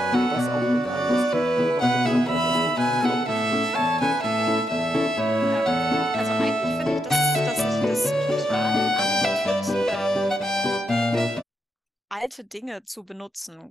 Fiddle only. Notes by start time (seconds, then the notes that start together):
Already playing: G#5
0.14 F#5
0.37 D5
0.85 D5
1.33 B4
1.81 F#5
2.06 E5
2.28 B5
2.79 G#5
3.05 F#5
3.28 E5
3.75 A5
4.00 G#5
4.22 E5
4.69 E5
5.18 C#5
5.66 F#5
6.14 E5
7.10 F#5
7.35 E5
7.59 D5
7.83 B4
8.06 C#5
8.31 D5
8.54 F#5
8.99 G5
9.24 E5
9.47 D5
9.72 B4
9.88 E5
9.95 D5
10.30 F#5
10.42 G5
10.89 F5
11.16 E5
11.39 D5